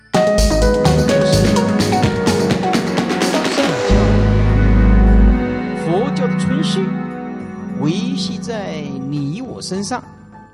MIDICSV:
0, 0, Header, 1, 7, 480
1, 0, Start_track
1, 0, Key_signature, 5, "minor"
1, 0, Tempo, 472441
1, 148, Time_signature, 4, 2, 24, 8
1, 10625, End_track
2, 0, Start_track
2, 0, Title_t, "Grand piano"
2, 0, Program_c, 0, 0
2, 146, Note_on_c, 0, 75, 95
2, 581, Note_off_c, 0, 75, 0
2, 627, Note_on_c, 0, 71, 87
2, 1062, Note_off_c, 0, 71, 0
2, 1108, Note_on_c, 0, 73, 93
2, 1977, Note_off_c, 0, 73, 0
2, 2065, Note_on_c, 0, 70, 97
2, 3747, Note_off_c, 0, 70, 0
2, 3748, Note_on_c, 0, 71, 86
2, 8616, Note_off_c, 0, 71, 0
2, 10625, End_track
3, 0, Start_track
3, 0, Title_t, "Ambient pad"
3, 0, Program_c, 1, 92
3, 146, Note_on_c, 1, 54, 75
3, 146, Note_on_c, 1, 56, 75
3, 146, Note_on_c, 1, 59, 76
3, 146, Note_on_c, 1, 66, 83
3, 147, Note_on_c, 1, 51, 78
3, 2048, Note_off_c, 1, 51, 0
3, 2048, Note_off_c, 1, 56, 0
3, 2048, Note_off_c, 1, 59, 0
3, 2067, Note_on_c, 1, 58, 72
3, 2067, Note_on_c, 1, 61, 74
3, 2068, Note_on_c, 1, 52, 78
3, 3711, Note_off_c, 1, 54, 0
3, 3711, Note_off_c, 1, 66, 0
3, 3731, Note_off_c, 1, 52, 0
3, 3731, Note_off_c, 1, 58, 0
3, 3731, Note_off_c, 1, 61, 0
3, 3748, Note_on_c, 1, 51, 82
3, 3748, Note_on_c, 1, 56, 73
3, 3749, Note_on_c, 1, 54, 74
3, 3749, Note_on_c, 1, 59, 78
3, 3749, Note_on_c, 1, 66, 86
3, 8600, Note_off_c, 1, 51, 0
3, 8600, Note_off_c, 1, 56, 0
3, 8600, Note_off_c, 1, 59, 0
3, 8601, Note_off_c, 1, 54, 0
3, 8601, Note_off_c, 1, 66, 0
3, 10625, End_track
4, 0, Start_track
4, 0, Title_t, "Synth pluck"
4, 0, Program_c, 2, 84
4, 147, Note_on_c, 2, 66, 99
4, 245, Note_off_c, 2, 66, 0
4, 273, Note_on_c, 2, 56, 61
4, 362, Note_off_c, 2, 56, 0
4, 387, Note_on_c, 2, 56, 65
4, 485, Note_off_c, 2, 56, 0
4, 512, Note_on_c, 2, 63, 95
4, 602, Note_off_c, 2, 63, 0
4, 627, Note_on_c, 2, 56, 64
4, 725, Note_off_c, 2, 56, 0
4, 752, Note_on_c, 2, 56, 63
4, 842, Note_off_c, 2, 56, 0
4, 866, Note_on_c, 2, 66, 92
4, 965, Note_off_c, 2, 66, 0
4, 992, Note_on_c, 2, 56, 65
4, 1082, Note_off_c, 2, 56, 0
4, 1106, Note_on_c, 2, 56, 65
4, 1205, Note_off_c, 2, 56, 0
4, 1232, Note_on_c, 2, 66, 93
4, 1322, Note_off_c, 2, 66, 0
4, 1346, Note_on_c, 2, 56, 64
4, 1445, Note_off_c, 2, 56, 0
4, 1472, Note_on_c, 2, 56, 64
4, 1562, Note_off_c, 2, 56, 0
4, 1587, Note_on_c, 2, 70, 92
4, 1685, Note_off_c, 2, 70, 0
4, 1712, Note_on_c, 2, 56, 67
4, 1802, Note_off_c, 2, 56, 0
4, 1827, Note_on_c, 2, 56, 69
4, 1925, Note_off_c, 2, 56, 0
4, 1952, Note_on_c, 2, 66, 93
4, 2042, Note_off_c, 2, 66, 0
4, 2067, Note_on_c, 2, 54, 62
4, 2165, Note_off_c, 2, 54, 0
4, 2193, Note_on_c, 2, 54, 64
4, 2282, Note_off_c, 2, 54, 0
4, 2307, Note_on_c, 2, 68, 94
4, 2405, Note_off_c, 2, 68, 0
4, 2433, Note_on_c, 2, 54, 65
4, 2522, Note_off_c, 2, 54, 0
4, 2547, Note_on_c, 2, 54, 65
4, 2645, Note_off_c, 2, 54, 0
4, 2672, Note_on_c, 2, 66, 96
4, 2762, Note_off_c, 2, 66, 0
4, 2786, Note_on_c, 2, 54, 64
4, 2885, Note_off_c, 2, 54, 0
4, 2913, Note_on_c, 2, 54, 67
4, 3002, Note_off_c, 2, 54, 0
4, 3027, Note_on_c, 2, 66, 94
4, 3125, Note_off_c, 2, 66, 0
4, 3153, Note_on_c, 2, 54, 63
4, 3242, Note_off_c, 2, 54, 0
4, 3267, Note_on_c, 2, 54, 64
4, 3365, Note_off_c, 2, 54, 0
4, 3393, Note_on_c, 2, 63, 89
4, 3482, Note_off_c, 2, 63, 0
4, 3508, Note_on_c, 2, 54, 69
4, 3606, Note_off_c, 2, 54, 0
4, 3634, Note_on_c, 2, 61, 95
4, 3723, Note_off_c, 2, 61, 0
4, 3748, Note_on_c, 2, 59, 96
4, 8617, Note_off_c, 2, 59, 0
4, 10625, End_track
5, 0, Start_track
5, 0, Title_t, "Analog synth bass"
5, 0, Program_c, 3, 38
5, 388, Note_on_c, 3, 32, 96
5, 468, Note_off_c, 3, 32, 0
5, 513, Note_on_c, 3, 32, 97
5, 670, Note_off_c, 3, 32, 0
5, 867, Note_on_c, 3, 39, 101
5, 1028, Note_off_c, 3, 39, 0
5, 1348, Note_on_c, 3, 32, 98
5, 1508, Note_off_c, 3, 32, 0
5, 1828, Note_on_c, 3, 32, 97
5, 1988, Note_off_c, 3, 32, 0
5, 2308, Note_on_c, 3, 30, 97
5, 2388, Note_off_c, 3, 30, 0
5, 2433, Note_on_c, 3, 30, 97
5, 2590, Note_off_c, 3, 30, 0
5, 2787, Note_on_c, 3, 37, 101
5, 2948, Note_off_c, 3, 37, 0
5, 3268, Note_on_c, 3, 30, 107
5, 3428, Note_off_c, 3, 30, 0
5, 3749, Note_on_c, 3, 32, 98
5, 5388, Note_off_c, 3, 32, 0
5, 10625, End_track
6, 0, Start_track
6, 0, Title_t, "Riser"
6, 0, Program_c, 4, 103
6, 147, Note_on_c, 4, 60, 79
6, 3987, Note_off_c, 4, 60, 0
6, 10625, End_track
7, 0, Start_track
7, 0, Title_t, "Drums"
7, 147, Note_on_c, 9, 38, 49
7, 147, Note_on_c, 9, 42, 94
7, 154, Note_on_c, 9, 54, 35
7, 249, Note_off_c, 9, 38, 0
7, 249, Note_off_c, 9, 42, 0
7, 256, Note_off_c, 9, 54, 0
7, 273, Note_on_c, 9, 42, 41
7, 374, Note_off_c, 9, 42, 0
7, 387, Note_on_c, 9, 46, 110
7, 395, Note_on_c, 9, 54, 84
7, 489, Note_off_c, 9, 46, 0
7, 497, Note_off_c, 9, 54, 0
7, 513, Note_on_c, 9, 42, 40
7, 520, Note_on_c, 9, 54, 44
7, 614, Note_off_c, 9, 42, 0
7, 622, Note_off_c, 9, 54, 0
7, 628, Note_on_c, 9, 42, 92
7, 635, Note_on_c, 9, 54, 33
7, 729, Note_off_c, 9, 42, 0
7, 737, Note_off_c, 9, 54, 0
7, 754, Note_on_c, 9, 42, 43
7, 855, Note_off_c, 9, 42, 0
7, 867, Note_on_c, 9, 38, 55
7, 867, Note_on_c, 9, 46, 90
7, 875, Note_on_c, 9, 54, 76
7, 969, Note_off_c, 9, 38, 0
7, 969, Note_off_c, 9, 46, 0
7, 976, Note_off_c, 9, 54, 0
7, 993, Note_on_c, 9, 42, 38
7, 1001, Note_on_c, 9, 54, 44
7, 1095, Note_off_c, 9, 42, 0
7, 1102, Note_off_c, 9, 54, 0
7, 1107, Note_on_c, 9, 38, 57
7, 1107, Note_on_c, 9, 42, 94
7, 1114, Note_on_c, 9, 54, 33
7, 1209, Note_off_c, 9, 38, 0
7, 1209, Note_off_c, 9, 42, 0
7, 1216, Note_off_c, 9, 54, 0
7, 1233, Note_on_c, 9, 42, 43
7, 1335, Note_off_c, 9, 42, 0
7, 1347, Note_on_c, 9, 46, 107
7, 1354, Note_on_c, 9, 54, 80
7, 1448, Note_off_c, 9, 46, 0
7, 1456, Note_off_c, 9, 54, 0
7, 1472, Note_on_c, 9, 38, 56
7, 1472, Note_on_c, 9, 42, 41
7, 1480, Note_on_c, 9, 54, 45
7, 1574, Note_off_c, 9, 38, 0
7, 1574, Note_off_c, 9, 42, 0
7, 1582, Note_off_c, 9, 54, 0
7, 1587, Note_on_c, 9, 42, 93
7, 1594, Note_on_c, 9, 54, 34
7, 1688, Note_off_c, 9, 42, 0
7, 1696, Note_off_c, 9, 54, 0
7, 1713, Note_on_c, 9, 42, 41
7, 1814, Note_off_c, 9, 42, 0
7, 1828, Note_on_c, 9, 38, 69
7, 1828, Note_on_c, 9, 46, 93
7, 1835, Note_on_c, 9, 54, 76
7, 1929, Note_off_c, 9, 38, 0
7, 1929, Note_off_c, 9, 46, 0
7, 1937, Note_off_c, 9, 54, 0
7, 1953, Note_on_c, 9, 42, 39
7, 1961, Note_on_c, 9, 54, 47
7, 2055, Note_off_c, 9, 42, 0
7, 2062, Note_off_c, 9, 54, 0
7, 2067, Note_on_c, 9, 36, 125
7, 2067, Note_on_c, 9, 38, 72
7, 2067, Note_on_c, 9, 42, 95
7, 2075, Note_on_c, 9, 54, 33
7, 2169, Note_off_c, 9, 36, 0
7, 2169, Note_off_c, 9, 38, 0
7, 2169, Note_off_c, 9, 42, 0
7, 2176, Note_off_c, 9, 54, 0
7, 2193, Note_on_c, 9, 42, 41
7, 2295, Note_off_c, 9, 42, 0
7, 2307, Note_on_c, 9, 38, 81
7, 2307, Note_on_c, 9, 46, 116
7, 2315, Note_on_c, 9, 54, 83
7, 2409, Note_off_c, 9, 38, 0
7, 2409, Note_off_c, 9, 46, 0
7, 2416, Note_off_c, 9, 54, 0
7, 2433, Note_on_c, 9, 42, 39
7, 2441, Note_on_c, 9, 54, 45
7, 2535, Note_off_c, 9, 42, 0
7, 2542, Note_off_c, 9, 54, 0
7, 2547, Note_on_c, 9, 36, 117
7, 2547, Note_on_c, 9, 38, 85
7, 2547, Note_on_c, 9, 42, 94
7, 2555, Note_on_c, 9, 54, 33
7, 2649, Note_off_c, 9, 36, 0
7, 2649, Note_off_c, 9, 38, 0
7, 2649, Note_off_c, 9, 42, 0
7, 2656, Note_off_c, 9, 54, 0
7, 2672, Note_on_c, 9, 42, 41
7, 2774, Note_off_c, 9, 42, 0
7, 2786, Note_on_c, 9, 38, 85
7, 2786, Note_on_c, 9, 46, 93
7, 2787, Note_on_c, 9, 36, 59
7, 2794, Note_on_c, 9, 54, 76
7, 2888, Note_off_c, 9, 38, 0
7, 2888, Note_off_c, 9, 46, 0
7, 2889, Note_off_c, 9, 36, 0
7, 2895, Note_off_c, 9, 54, 0
7, 2913, Note_on_c, 9, 42, 39
7, 2920, Note_on_c, 9, 54, 42
7, 3015, Note_off_c, 9, 42, 0
7, 3022, Note_off_c, 9, 54, 0
7, 3027, Note_on_c, 9, 36, 127
7, 3027, Note_on_c, 9, 38, 88
7, 3027, Note_on_c, 9, 42, 93
7, 3035, Note_on_c, 9, 54, 31
7, 3129, Note_off_c, 9, 36, 0
7, 3129, Note_off_c, 9, 38, 0
7, 3129, Note_off_c, 9, 42, 0
7, 3136, Note_off_c, 9, 54, 0
7, 3154, Note_on_c, 9, 38, 83
7, 3154, Note_on_c, 9, 42, 42
7, 3255, Note_off_c, 9, 38, 0
7, 3255, Note_off_c, 9, 42, 0
7, 3268, Note_on_c, 9, 38, 97
7, 3268, Note_on_c, 9, 46, 113
7, 3275, Note_on_c, 9, 54, 76
7, 3369, Note_off_c, 9, 38, 0
7, 3369, Note_off_c, 9, 46, 0
7, 3377, Note_off_c, 9, 54, 0
7, 3394, Note_on_c, 9, 38, 87
7, 3402, Note_on_c, 9, 54, 42
7, 3496, Note_off_c, 9, 38, 0
7, 3503, Note_off_c, 9, 54, 0
7, 3508, Note_on_c, 9, 36, 127
7, 3509, Note_on_c, 9, 38, 97
7, 3509, Note_on_c, 9, 42, 97
7, 3516, Note_on_c, 9, 54, 30
7, 3571, Note_off_c, 9, 38, 0
7, 3571, Note_on_c, 9, 38, 87
7, 3609, Note_off_c, 9, 36, 0
7, 3610, Note_off_c, 9, 42, 0
7, 3618, Note_off_c, 9, 54, 0
7, 3634, Note_off_c, 9, 38, 0
7, 3634, Note_on_c, 9, 38, 90
7, 3634, Note_on_c, 9, 42, 40
7, 3692, Note_off_c, 9, 38, 0
7, 3692, Note_on_c, 9, 38, 95
7, 3736, Note_off_c, 9, 42, 0
7, 3748, Note_on_c, 9, 36, 117
7, 3748, Note_on_c, 9, 49, 90
7, 3793, Note_off_c, 9, 38, 0
7, 3849, Note_off_c, 9, 49, 0
7, 3850, Note_off_c, 9, 36, 0
7, 10625, End_track
0, 0, End_of_file